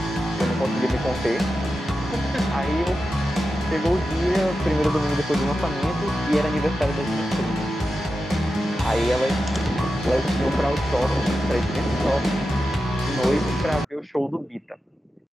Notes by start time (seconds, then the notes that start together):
Already playing: E3 A3 C#4 E4 A4
0.16 A1, kick, crash
0.40 E2 A3 C#4 E4 A4, snare, crash
0.64 A2 A3 C#4 E4 A4, crash
0.89 C#1 C#2 G#2 C#3 G#3 B3 E4, kick, crash
1.15 crash
1.38 C#1 C#2 G#2 C#3 G#3 B3 E4, snare, crash
1.52 snare
1.62 C#3 G#3 B3 E4, crash
1.88 B1, kick, crash
2.13 C#1, crash
2.36 C#1 C#3 G#3 B3 E4, snare, crash
2.61 C#1 C#3 G#3 B3 E4, crash
2.86 C#1 C#2 G#2 C#3 G#3 B3 E4, kick, crash
3.12 C#2, crash
3.35 C#1 C#2 G#2 C#3 G#3 B3 E4, snare, crash
3.60 C#3 G#3 B3 E4, crash
3.85 C#1, kick, crash
4.10 C#1, crash
4.34 G#1 C#3 G#3 B3 E4, snare, crash
4.59 C#2 C#3 G#3 B3 E4, crash
4.83 B1 B2 F#3 B3 D#4 F#4 B4, kick, crash
5.09 crash
5.33 B1 B2 F#3 B3 D#4 F#4 B4, snare, crash
5.58 B3 D#4 F#4 B4, crash
5.83 A1, kick, crash
6.07 B1, crash
6.32 B1 B3 D#4 F#4 B4, snare, crash
6.56 B1 B3 D#4 F#4 B4, crash
6.80 A1 A2 E3 A3 C#4 E4 A4, kick, crash
7.07 A2, crash
7.30 A1 A2 E3 A3 C#4 E4, snare, crash
7.34 A4
7.54 A3 C#4 E4 A4, crash
7.78 G#1 G#2 D#3 G#3 C4 D#4 G#4, kick, crash
8.05 G#1, kick, crash
8.29 D#2 G#3 C4 D#4 G#4, snare, crash
8.53 G#2 G#3 C4 D#4 G#4, crash
8.77 C#1 C#2 G#2 C#3 G#3 B3 E4, kick, crash
9.04 crash
9.27 C#1 C#2 G#2 C#3 G#3 B3 E4, snare, crash
9.52 C#3 G#3 B3 E4, snare, crash
9.66 kick
9.78 B1, kick, crash
10.03 C#1, crash
10.26 C#1 C#3 G#3 B3 E4, snare, crash
10.51 C#1 C#3 G#3 B3 E4, crash
10.76 C#1 C#2 G#2 C#3 G#3 B3 E4, kick, crash
11.02 C#2, crash
11.25 C#1 C#2 G#2 C#3 G#3 B3 E4, snare, crash
11.50 C#3 G#3 B3 E4, crash
11.63 kick
11.75 C#1, kick, crash
11.88 snare
11.99 C#1, crash
12.24 G#1 C#3 G#3 B3 E4, snare, crash
12.49 C#2 C#3 G#3 B3 E4, crash
12.73 B1 B2 F#3 B3 D#4 F#4 B4, kick, crash
12.99 crash
13.22 B1 B2 F#3 B3 D#4 F#4 B4, snare, crash
13.47 B3 D#4 F#4 B4, snare, crash
13.60 kick
13.72 A1, kick, crash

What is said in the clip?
eu não conseguia me conter. Aí eu Chegou o dia, primeiro domingo depois do lançamento, e era aniversário das minhas primas. Aí elas, elas iam para o shopping, para esse mesmo shopping, de noite, para ver o show do Bita,